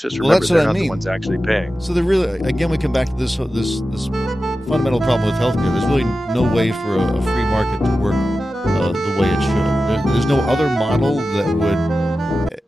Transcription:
0.10 upright piano A1 A2 C3 G3 A3 E4, double bass A1
1.24 upright piano B1 B2 D3 F3 B3 F4, double bass B1
2.38 double bass B1, upright piano B1 B2 D3 G3 B3
2.42 upright piano F4
3.52 double bass C2, upright piano C2 C3 G3 A3
3.56 upright piano E4
4.12 bandoneon A4 A5
4.26 bandoneon B4 B5
4.41 bandoneon A4 A5
4.66 double bass A1, upright piano A1 A2 C3 G3 A3 E4
4.71 bandoneon G4 G5
5.00 bandoneon E4 E5
5.53 double bass E1, upright piano E1 E2 C3 G3 A3 E4, bandoneon G4
5.57 bandoneon G5
5.81 double bass B1, upright piano B1 B2 D3 F3 B3 F4
5.99 bandoneon F4 F5
6.28 bandoneon E4 E5
6.38 double bass F1, upright piano F1 F2 D3 F3 B3 F4, bandoneon D4
6.42 bandoneon D5
6.56 bandoneon E4 E5
6.70 bandoneon F4 F5
6.94 upright piano B1 B2 D3 G3 B3 F4, double bass B1
6.98 bandoneon G4 G5
7.26 bandoneon A4 A5
7.80 double bass B1, upright piano B1 B2 D3 G3 B3 F4, bandoneon G4 G5
8.08 double bass C2, upright piano C2 C3 E3 A3 C4 G4, bandoneon E4 E5
8.38 bandoneon C4 C5
8.53 bandoneon B3 B4
8.64 upright piano G1 G2 E3 A3 C4 G4, double bass G1, bandoneon A4 A5
8.80 bandoneon B4 B5
8.94 bandoneon A4 A5
9.18 upright piano C#2 C#3 E3 A3 C#4 G4, double bass C#2, bandoneon G4 G5
9.48 bandoneon E4 E5
9.96 bandoneon A5
10.04 double bass C#2, upright piano C#2 C#3 E3 A3 C#4 G4, bandoneon G4 G5
10.32 upright piano D2 D3 A3 C4 F#4, double bass D2
10.47 bandoneon F#4 F#5
10.75 bandoneon E4 E5
10.88 upright piano A1 A2 D3 A3 C4 F#4, double bass A1, bandoneon A4 A5
11.03 bandoneon B4 B5
11.17 bandoneon A4 A5
11.43 upright piano E2 E3 G#3 B3 G#4, double bass E2, bandoneon G#4 G#5
11.60 bandoneon E4 E5
11.89 bandoneon C4 C5
12.18 bandoneon D4 D5
12.28 double bass B1, upright piano B1 B2 E3 G#3 B3 G#4
12.46 bandoneon E5

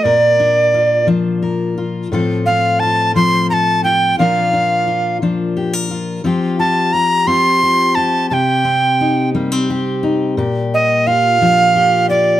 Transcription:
Already playing: steel-string acoustic guitar F4
0.03 steel-string acoustic guitar A#2 A#4, recorder D5
0.40 steel-string acoustic guitar D4
0.74 steel-string acoustic guitar F4
1.07 steel-string acoustic guitar F3 D4
1.42 steel-string acoustic guitar A#4
1.78 steel-string acoustic guitar F4
2.12 steel-string acoustic guitar A2 F3 C4 F4 A4
2.46 steel-string acoustic guitar C4, recorder F5
2.80 steel-string acoustic guitar F4, recorder A5
3.15 steel-string acoustic guitar F3 C4, recorder C6
3.50 steel-string acoustic guitar A4, recorder A5 A#5
3.84 steel-string acoustic guitar F4, recorder G5
4.19 steel-string acoustic guitar A#2 F3 D4 F4 A#4, recorder F5
4.53 steel-string acoustic guitar D4
4.88 steel-string acoustic guitar F4
5.22 steel-string acoustic guitar F3 D4
5.57 steel-string acoustic guitar G4
5.73 steel-string acoustic guitar A#4
5.91 steel-string acoustic guitar F4
6.24 steel-string acoustic guitar F3 C4 F4 G4
6.59 steel-string acoustic guitar F4, recorder A5
6.93 steel-string acoustic guitar G4, recorder A#5
7.27 steel-string acoustic guitar C4 F4, recorder C6
7.63 steel-string acoustic guitar G4
7.95 steel-string acoustic guitar G4, recorder A5
8.30 steel-string acoustic guitar C3 G4, recorder G5 A5
8.65 steel-string acoustic guitar C4
9.01 steel-string acoustic guitar D#4
9.35 steel-string acoustic guitar G3 A#3
9.52 steel-string acoustic guitar C4
9.70 steel-string acoustic guitar G4
10.03 steel-string acoustic guitar D#4
10.37 steel-string acoustic guitar A#2 G4
10.74 recorder D#5
11.07 steel-string acoustic guitar F4, recorder F5
11.41 steel-string acoustic guitar F3 D4
11.76 steel-string acoustic guitar G4
12.10 steel-string acoustic guitar F4, recorder D5

